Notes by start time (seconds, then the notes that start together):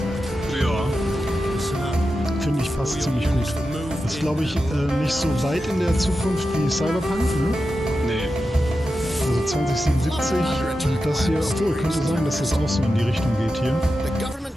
Already playing: A2 G3 C4 E4 B4
0.12 pandeiro, shaker
0.26 E2 A4, pandeiro
0.43 pandeiro, tamborim, shaker, surdo
0.60 A1 E3 G3 C4 E4, pandeiro, tamborim, shaker, surdo
0.78 pandeiro, tamborim, shaker
0.93 G3 C4 E4 G4, pandeiro, tamborim
1.09 pandeiro, shaker, surdo
1.27 E2 A2, pandeiro, tamborim, shaker, surdo
1.44 G3 C4 E4, pandeiro, tamborim, shaker
1.59 pandeiro, surdo
1.75 F4, pandeiro, tamborim, shaker
1.93 C#2 G3 C4 E4, pandeiro, tamborim, shaker, surdo
2.10 G3 C4 E4, pandeiro, shaker
2.25 G3 C4 E4, pandeiro, tamborim, shaker, surdo
2.41 pandeiro, shaker, surdo
2.59 D2 D3 A3 C4 F4 G4, pandeiro, tamborim, shaker, surdo
2.76 pandeiro, shaker
2.91 A1 F4, pandeiro, shaker
3.07 A3 C4 D4 F4, pandeiro, tamborim, shaker, surdo
3.24 A1 A2, pandeiro, tamborim, shaker, surdo
3.42 pandeiro, tamborim, shaker
3.56 A3 C4 F4, pandeiro, tamborim
3.72 pandeiro, shaker, surdo
3.90 G1 G2 F3 B3 D4, pandeiro, tamborim, shaker, surdo
4.07 pandeiro, tamborim, shaker
4.23 F2 F3 B3 D4, pandeiro, shaker, surdo
4.38 pandeiro, tamborim, shaker
4.56 E2 D3, pandeiro, tamborim, shaker, surdo
4.74 F3 B3 D4, pandeiro, shaker
4.89 D2 C4, pandeiro, tamborim, surdo
5.04 pandeiro, shaker, surdo
5.22 C2 C3 G3 E4, pandeiro, tamborim, shaker, surdo
5.40 pandeiro, shaker
5.55 G2 A4, pandeiro, shaker
5.70 pandeiro, tamborim, shaker, surdo
5.88 A#1 G2 G3 B3 E4, pandeiro, tamborim, shaker, surdo
6.06 pandeiro, tamborim, shaker
6.20 G3 B3 E4 G4, pandeiro, tamborim
6.37 pandeiro, shaker, surdo
6.54 A1 A2 G3 C4 E4, pandeiro, tamborim, shaker, surdo
6.71 G3 C4 E4, pandeiro, tamborim, shaker
6.87 E4, pandeiro, surdo
7.03 G4, pandeiro, tamborim, shaker
7.20 C2 E3 G3 C4 E4, pandeiro, tamborim, shaker, surdo
7.38 G3 C4 E4, pandeiro, shaker
7.53 A4, pandeiro, tamborim, shaker
7.69 pandeiro, shaker, surdo
7.87 D2 D3 A3 C4 F4, pandeiro, tamborim, shaker, surdo
8.04 pandeiro, shaker
8.19 A1 A3 C4 F4 B4, pandeiro, shaker
8.36 pandeiro, tamborim, shaker, surdo
8.53 D2 A2, pandeiro, tamborim, shaker, surdo
8.70 A3 C4 F4, pandeiro, tamborim, shaker
8.86 A4, pandeiro, tamborim, shaker
9.01 F3 B3 D4, pandeiro, shaker, surdo
9.19 G1 G2 G4, pandeiro, tamborim, shaker, surdo
9.38 pandeiro, tamborim, shaker
9.52 F3 B3 D4 F4, pandeiro, shaker, surdo
9.69 pandeiro, tamborim, shaker
9.86 D2 D3, pandeiro, tamborim, shaker, surdo
10.04 F3 B3 D4, pandeiro, shaker
10.18 C4, pandeiro, tamborim, shaker, surdo
10.35 G3 E4, pandeiro, shaker, surdo
10.52 C2 C3, pandeiro, tamborim, shaker, surdo
10.70 pandeiro, shaker
10.85 G2 A4, pandeiro
11.01 pandeiro, tamborim, shaker, surdo
11.18 C2 G2 G3 B3 E4, pandeiro, tamborim, shaker, surdo
11.36 pandeiro, tamborim, shaker
11.50 G3 B3 E4 G4, pandeiro, tamborim
11.67 pandeiro, shaker, surdo
11.84 G2 C3 E4, pandeiro, tamborim, shaker, surdo
12.02 G3 B3 E4, pandeiro, tamborim, shaker
12.17 D4, pandeiro, shaker, surdo
12.34 pandeiro, tamborim, shaker
12.51 G2 G3 B3 E4, pandeiro, tamborim, shaker, surdo
12.68 G3 B3 E4, pandeiro, shaker
12.83 G3 B3 C4 E4, pandeiro, tamborim
12.99 pandeiro, shaker, surdo
13.16 C2 C3 G3 E4, pandeiro, tamborim, shaker, surdo
13.34 pandeiro, shaker
13.48 G2, pandeiro, shaker
13.65 pandeiro, tamborim, shaker, surdo
13.83 C2 G2 G3 B3 E4, pandeiro, tamborim, shaker, surdo
14.00 pandeiro, tamborim, shaker
14.14 G3 E4, pandeiro, tamborim, shaker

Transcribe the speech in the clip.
Ja. Finde ich passt ziemlich gut. Ist, glaube ich, äh, nicht so weit in der Zukunft wie Cyberpunk, ne? Nee. Also 2077 und das hier, obwohl könnte sein, dass das auch so in die Richtung geht hier.